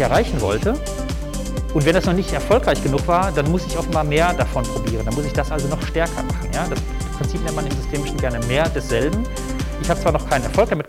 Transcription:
Already playing: F3 C4 D4 G4 A4 C6, reverse cymbal
0.04 F1 F3, closed hi-hat, shaker
0.15 C4, kick, snare, closed hi-hat, shaker
0.27 F1 C4, closed hi-hat, shaker
0.39 F2 D4, open hi-hat, shaker
0.51 F1, closed hi-hat, shaker
0.62 G3 D4 G4 D5 C6, kick, closed hi-hat, shaker
0.75 G1, closed hi-hat, shaker
0.86 G1 G4, open hi-hat, shaker
0.98 G1 C4, closed hi-hat, shaker
1.10 kick, snare, closed hi-hat, shaker
1.22 G1 D4, closed hi-hat
1.33 G1 G3 C5, open hi-hat, shaker
1.45 G1, closed hi-hat, shaker
1.57 G4, kick, closed hi-hat, shaker
1.69 G1 C4, closed hi-hat
1.81 G1, open hi-hat, shaker
1.93 G1 D4, closed hi-hat, shaker
2.04 G3 D5, kick, snare, closed hi-hat, shaker
2.16 G1, closed hi-hat
2.28 A1 G4, open hi-hat, shaker
2.40 G1 C4, closed hi-hat, shaker
2.52 kick, closed hi-hat, shaker
2.63 G1 D4, closed hi-hat, shaker
2.75 G1 G3 C5, open hi-hat, shaker
2.87 G1, closed hi-hat, shaker
2.99 G4, kick, snare, closed hi-hat, shaker
3.11 G1 C4, closed hi-hat
3.22 G1, kick, open hi-hat, shaker
3.34 G1 D4, closed hi-hat, shaker
3.46 G3, kick, closed hi-hat, shaker
3.58 G1, snare, closed hi-hat
3.70 G1 G4, open hi-hat, shaker
3.81 G1 C4, closed hi-hat, shaker
3.93 kick, snare, closed hi-hat, shaker
4.05 G1 D4, closed hi-hat
4.17 A1 G3, open hi-hat, shaker
4.29 G1, closed hi-hat, shaker
4.40 F3 D4 A4 C5, kick, closed hi-hat, shaker
4.52 F1 A3, closed hi-hat, shaker
4.64 F1, open hi-hat, shaker
4.76 F1 C4, closed hi-hat, shaker
4.88 F3, kick, snare, closed hi-hat, shaker
5.00 F1, closed hi-hat
5.11 F1 D4 C5, open hi-hat, shaker
5.23 F1 A3, closed hi-hat, shaker
5.35 kick, closed hi-hat, shaker
5.47 F1 C4, closed hi-hat
5.59 F1 F3, open hi-hat, shaker
5.71 F1, closed hi-hat, shaker
5.82 D4 A4, kick, snare, closed hi-hat, shaker
5.94 F1 A3, closed hi-hat
6.06 G1, open hi-hat, shaker
6.18 F1 C4, closed hi-hat, shaker
6.30 F3, kick, closed hi-hat, shaker
6.42 F1, closed hi-hat, shaker
6.53 F1 D4 G4, open hi-hat, shaker
6.65 F1 A3, closed hi-hat, shaker
6.77 kick, snare, closed hi-hat, shaker
6.89 F1 C4, closed hi-hat
7.00 F1 F3, kick, open hi-hat, shaker
7.12 F1, closed hi-hat, shaker
7.24 D4, kick, closed hi-hat, shaker
7.36 F1 A3, snare, closed hi-hat, shaker
7.48 F1 A3, open hi-hat, shaker
7.60 F1 F3, closed hi-hat, shaker
7.71 C4, kick, snare, closed hi-hat, shaker
7.83 D1, closed hi-hat
7.95 F1 D4, open hi-hat, shaker
8.07 F1 F4, closed hi-hat, shaker
8.18 C4 G4 C5 D5, kick, closed hi-hat, shaker
8.30 G1 D4, closed hi-hat, shaker
8.42 G1 G3, open hi-hat, shaker
8.54 G1, closed hi-hat, shaker
8.66 G4, kick, snare, closed hi-hat, shaker
8.78 G1 C4, closed hi-hat
8.89 G1 C5, open hi-hat, shaker
9.01 G1 D4, closed hi-hat, shaker
9.13 G3, kick, closed hi-hat, shaker
9.25 G1, closed hi-hat
9.36 G1 G4, open hi-hat, shaker
9.49 G1 C4, closed hi-hat, shaker
9.60 C5 D5, kick, snare, closed hi-hat, shaker
9.72 G1 D4, closed hi-hat
9.84 A1 G3, open hi-hat, shaker
9.96 G1, closed hi-hat, shaker
10.07 G4, kick, closed hi-hat, shaker
10.19 G1 C4, closed hi-hat, shaker
10.31 G1 C5, open hi-hat, shaker
10.43 G1 D4, closed hi-hat, shaker
10.55 G3, kick, snare, closed hi-hat, shaker
10.67 G1, closed hi-hat

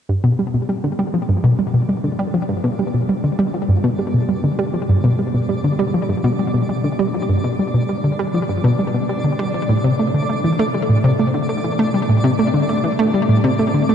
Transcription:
0.09 G2 D4 D5
0.24 B2
0.39 G3
0.54 B2
0.69 G3
0.84 D3
0.99 G3
1.14 F3
1.29 G2
1.44 B2
1.59 G3
1.74 B2
1.89 G3
2.04 D3
2.19 G3
2.34 F3
2.49 G2
2.64 B2
2.79 G3
2.94 B2
3.09 G3
3.24 D3
3.39 G3
3.54 F3
3.69 G2
3.84 B2
3.99 G3
4.14 B2
4.29 G3
4.44 D3
4.59 G3
4.74 F3
4.89 G2
5.04 B2
5.19 G3
5.34 B2
5.49 G3
5.64 D3
5.79 G3
5.94 F3
6.09 G2
6.24 B2
6.39 G3
6.54 B2
6.69 G3
6.84 D3
6.99 G3
7.14 F3
7.29 G2
7.44 B2
7.59 G3
7.74 B2
7.89 G3
8.04 D3
8.19 G3
8.34 F3
8.49 G2
8.64 B2
8.79 G3
8.94 B2
9.09 G3
9.24 D3
9.39 G3
9.54 F3
9.69 A2
9.84 C3
9.99 A3
10.14 D3
10.29 A3
10.44 E3
10.59 A3
10.74 G3
10.89 A2
11.04 C3
11.19 A3
11.34 D3
11.49 A3
11.64 E3
11.79 A3
11.94 G3
12.09 A2
12.24 C3
12.39 A3
12.54 D3
12.69 A3
12.84 E3
12.99 A3
13.14 G3
13.29 A2
13.44 C3
13.59 A3
13.74 D3
13.89 A3

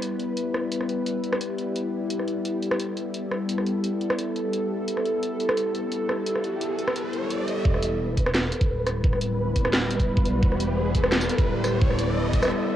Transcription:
Already playing: G3 B3 E4 B4
0.02 closed hi-hat
0.20 closed hi-hat
0.37 closed hi-hat
0.54 cross-stick
0.72 closed hi-hat
0.81 cross-stick
0.89 closed hi-hat
1.06 closed hi-hat
1.24 closed hi-hat
1.33 cross-stick
1.41 closed hi-hat
1.58 closed hi-hat
1.76 closed hi-hat
2.10 A4, closed hi-hat
2.19 cross-stick
2.28 closed hi-hat
2.45 closed hi-hat
2.62 closed hi-hat
2.71 cross-stick
2.79 closed hi-hat
2.97 closed hi-hat
3.14 closed hi-hat
3.31 cross-stick
3.49 closed hi-hat
3.58 cross-stick
3.66 closed hi-hat
3.84 closed hi-hat
4.01 closed hi-hat
4.10 cross-stick
4.19 closed hi-hat
4.36 closed hi-hat
4.53 closed hi-hat
4.88 closed hi-hat, riser
4.97 cross-stick
5.05 closed hi-hat
5.23 closed hi-hat
5.40 closed hi-hat
5.49 cross-stick
5.57 closed hi-hat
5.75 closed hi-hat
5.92 closed hi-hat
6.09 cross-stick
6.27 closed hi-hat
6.36 cross-stick
6.44 closed hi-hat
6.61 closed hi-hat
6.79 closed hi-hat
6.88 cross-stick
6.96 closed hi-hat
7.13 closed hi-hat
7.31 closed hi-hat
7.48 closed hi-hat
7.65 E1 G3 B3 E4 B4, kick, riser
7.74 cross-stick
7.83 closed hi-hat
8.17 kick, closed hi-hat
8.26 cross-stick
8.35 snare
8.52 closed hi-hat
8.61 kick, closed hi-hat
8.69 D1
8.87 cross-stick, closed hi-hat
9.04 kick
9.13 cross-stick
9.21 closed hi-hat
9.56 kick, closed hi-hat
9.65 cross-stick
9.73 snare
9.91 closed hi-hat
10.00 kick, closed hi-hat
10.17 kick
10.25 B1, closed hi-hat
10.42 E1 A4, kick
10.52 cross-stick
10.60 closed hi-hat
10.95 kick, closed hi-hat
11.04 cross-stick
11.12 snare
11.21 tambourine
11.29 closed hi-hat
11.38 kick, closed hi-hat
11.47 D1
11.64 cross-stick, closed hi-hat, tambourine
11.81 kick
11.90 cross-stick
11.99 closed hi-hat
12.33 kick, closed hi-hat
12.42 cross-stick, tambourine
12.45 cross-stick
12.48 cross-stick

